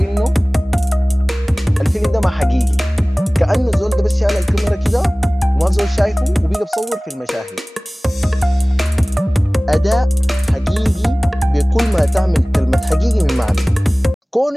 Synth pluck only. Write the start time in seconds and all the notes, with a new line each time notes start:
Already playing: F5
0.17 D#5
0.55 D#5
0.73 F5
0.92 D#5
1.29 A#4
2.04 C5
2.23 D#5
2.42 F5
2.80 D#5
3.17 D5
3.55 C5
3.73 D5
3.92 C5
4.30 D5
4.67 D#5
5.05 F5
5.23 F5
5.42 G5
5.79 F5
6.17 D#5
6.55 D#5
6.73 F5
6.92 D#5
7.29 A#4
8.04 C5
8.24 D#5
8.42 F5
8.80 D#5
9.17 D5
9.54 C5
9.73 D5
9.92 C5
10.29 D5
10.67 D#5
11.05 F5
11.23 F5
11.42 G5
11.79 F5
12.17 D#5
12.55 D#5
12.73 F5
12.92 D#5
13.29 A#4
14.04 C5